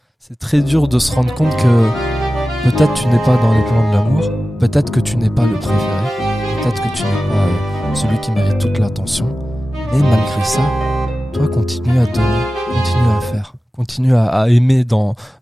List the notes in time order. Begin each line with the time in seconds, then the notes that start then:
0.56 C2 C3 D#3 C4 D4 G4
1.11 C4 C5
1.26 B3 B4
1.39 G1 G2 D#3 C4 D4 G4
1.43 D#4 G4 C5
1.80 D#4 D#5
1.91 C2 C3 D#3 C4 F4 G4 D5 F5
2.20 G4 G5
2.34 D4 D5
2.47 F4 F5
2.71 G#1 G#2 D#3 G#3 C4 D#4 G#4
2.75 G#4 C5 D#5
2.87 D4 D5
3.01 C4 D#4 G#4 C5
3.51 D#1 D#2 D#3 G#3 C4 G#4 D#5
3.66 F5
3.92 D#5
4.03 G#1 G#2 D#3 G#3 C4 D5
4.07 G#4
4.18 C5
4.59 F#1
4.65 F1
4.72 F#1
4.78 G1
4.83 G#1 G#2 F3 G#3 C4 G4 B4
5.39 D#4 D#5
5.52 D4 D5
5.65 G#1 G#2 F3 G#3 C4 D#4 G4 C5 D#5
6.04 F4 F5
6.17 G#1 G#2 F3 G#3 C4 G4 G5
6.21 G4
6.43 G#4 G#5
6.57 D#4 D#5
6.70 G4 G5
6.74 F1
6.80 E2
6.86 F2
6.93 F#2
6.97 G1 G2 D3 G3 B3 F4 G4 F5
7.04 B4 D5
7.12 D#4 D#5
7.25 D4 D5
7.30 G4 B4
7.73 D#4 D#5
7.80 D2 D3 G3 B3 D4 G4 D5
7.90 C4 C5
8.00 D4 D5
8.09 D#5
8.34 G1 G2 D3 G3 B3 G4 D5
8.50 C5
8.63 B4
8.91 A#1
8.97 A1
9.05 A#1
9.11 B1
9.16 C2 C3 D#3 G3 C4 G4
9.73 D#4 D#5
9.86 D4 D5
9.99 G1 G2 D#3 G3 C4 D#4 G4 C5 D#5
10.38 G4 G5
10.51 C2 C3 D#3 G3 C4 G#4
10.55 G4 G#5
10.81 D#5
11.08 C5
11.32 F2 F3 G#3 C4 G#4
11.36 G#4
11.88 F4 F5
12.00 D#4 D#5
12.13 C2 C3 F3 G#3 C4 F4 G#4 F5
12.17 G#4 C5
12.55 G4 G5
12.66 F2 F3 G#3 C4 G#4
12.71 G#5
12.95 G#4
13.22 F1 C5
13.28 E2
13.35 F2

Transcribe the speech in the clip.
C'est très dur de se rendre compte que peut-être tu n'es pas dans les plans de l'amour, peut-être que tu n'es pas le préféré, peut-être que tu n'es pas euh, celui qui mérite toute l'attention, mais malgré ça, toi continue à donner, continue à faire, continue à, aimer dans